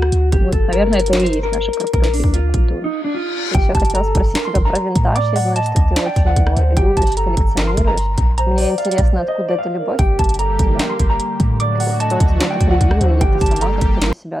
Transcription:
Already playing: D2 F#4
0.02 cross-stick
0.12 D2, closed hi-hat
0.32 G1 G4, kick, closed hi-hat
0.53 G1 A4, kick, closed hi-hat
0.73 A#4, closed hi-hat
0.93 closed hi-hat
1.00 closed hi-hat
1.06 closed hi-hat
1.13 snare, clap, closed hi-hat
1.20 C5, closed hi-hat
1.26 closed hi-hat
1.33 closed hi-hat
1.43 A#4
1.53 closed hi-hat
1.73 closed hi-hat
1.80 closed hi-hat
1.87 closed hi-hat
1.93 A#1 A#4, kick, closed hi-hat
2.04 snare
2.14 D4, open hi-hat
2.24 D2, kick
2.34 F4, closed hi-hat
2.54 A#1, kick, closed hi-hat
2.74 reverse cymbal
2.84 D#4
3.04 D4
3.14 F4
3.54 G1 G4 G5, kick, closed hi-hat
3.75 G1 A5, kick, closed hi-hat
3.80 closed hi-hat
3.85 closed hi-hat
3.90 closed hi-hat
3.95 A4 A#5, closed hi-hat
4.15 G1, kick, closed hi-hat
4.35 A#4, snare, clap, closed hi-hat
4.45 C6
4.55 G1, kick, closed hi-hat
4.65 A#5
4.75 closed hi-hat
4.95 A2, kick, closed hi-hat
5.16 D5 D6, closed hi-hat
5.36 F#5, open hi-hat
5.56 D#5 A5, closed hi-hat
5.66 closed hi-hat
5.76 D2, kick, closed hi-hat
5.96 D5, snare, clap, closed hi-hat
6.06 G5
6.16 D2, kick, closed hi-hat
6.26 F#5
6.36 D2, kick, closed hi-hat
6.47 cross-stick
6.56 D2 C5, closed hi-hat
6.77 G1 G4 G5, kick, closed hi-hat
6.97 G1 A5, kick, closed hi-hat
7.02 closed hi-hat
7.07 closed hi-hat
7.12 closed hi-hat
7.17 A4 A#5, closed hi-hat
7.37 G1, kick, closed hi-hat
7.57 A#4, snare, clap, closed hi-hat
7.67 C6
7.77 G1, kick, closed hi-hat
7.87 A#5
7.98 closed hi-hat
8.18 A#1, kick, closed hi-hat
8.38 C5 A#5, closed hi-hat
8.58 D5, open hi-hat
8.78 D5 F5, closed hi-hat
8.85 closed hi-hat
8.91 closed hi-hat
8.98 A#1, kick, closed hi-hat
9.18 C5
9.28 D#5
9.49 D5
9.59 F5
9.79 A#4
9.99 G1 D3 G3 A#3 G4 G5, kick, closed hi-hat
10.19 G1 A5, kick, closed hi-hat
10.24 closed hi-hat
10.29 closed hi-hat
10.34 closed hi-hat
10.39 A4 A#5, closed hi-hat
10.59 G1, kick, closed hi-hat
10.79 A#4, snare, clap, closed hi-hat
10.90 C6
10.99 G1, kick, closed hi-hat
11.10 A#5
11.20 closed hi-hat
11.40 A2, kick, closed hi-hat
11.60 F#3 A3 F#4 D5 D6, closed hi-hat
11.80 F#5, open hi-hat
12.00 D#5 A5, closed hi-hat
12.10 closed hi-hat
12.20 D2, kick, closed hi-hat
12.40 D5, snare, clap, closed hi-hat
12.51 G5
12.61 D2, kick, closed hi-hat
12.71 F#5
12.81 D2, kick, closed hi-hat
12.91 cross-stick
13.01 D2 C5, closed hi-hat
13.21 G1 G3 A#3 G4 G5, kick, closed hi-hat
13.41 G1 A5, kick, closed hi-hat
13.46 closed hi-hat
13.51 closed hi-hat
13.56 closed hi-hat
13.61 A4 A#5, closed hi-hat
13.81 G1, kick, closed hi-hat
14.02 A#4, snare, clap, closed hi-hat

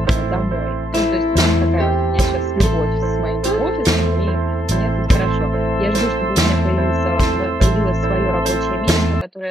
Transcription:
0.07 A1 E3 A3 C4 E4 A4 C5, kick, closed hi-hat
0.51 C4 E4 A4 C5
0.93 C4 E4 A4 C5, snare, closed hi-hat
1.34 E2 C4 E4 A4 C5, snare, closed hi-hat
1.78 C4 E4 G4 A4 C5
2.19 C4 E4 A4 C5, kick, snare, closed hi-hat
2.60 A1 C4 E4 A4 C5, kick, closed hi-hat
2.64 A4
3.02 C4 E4 A4 C5
3.43 C4 E4 A4 C5, closed hi-hat
3.85 E2 C4 E4 A4 C5, snare, closed hi-hat
4.27 C4 E4 A4 C5
4.68 A1 C4 E4 A4 C5, closed hi-hat
5.08 A1 A3 C4 E4 A4 C5, kick, closed hi-hat
5.53 C4 E4 A4 C5
5.94 C4 E4 A4 C5, snare, closed hi-hat
6.36 E2 C4 E4 A4 C5, snare, closed hi-hat
6.77 C4 E4 A4 C5
7.18 C4 E4 A4 C5, kick, snare, closed hi-hat
7.60 A1 C4 E4 A4 C5, kick, closed hi-hat
8.03 C4 E4 A4 C5
8.45 C4 E4 A4 C5, closed hi-hat
8.87 E2 C4 E4 A4 C5, snare, closed hi-hat

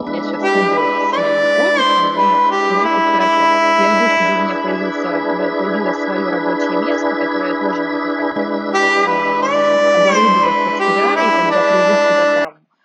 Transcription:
0.07 G#3 D4 E4 B4
0.43 G4
0.78 B4
1.13 D5
1.80 C5
2.17 B4
2.51 G4
2.85 E4
3.20 E4
4.21 D4 E4 G#4 B4
8.36 G#3 D4 E4 B4
8.74 G4
9.07 B4
9.42 D5
10.15 C5
10.45 B4
10.80 G4
11.16 E4
11.51 D4

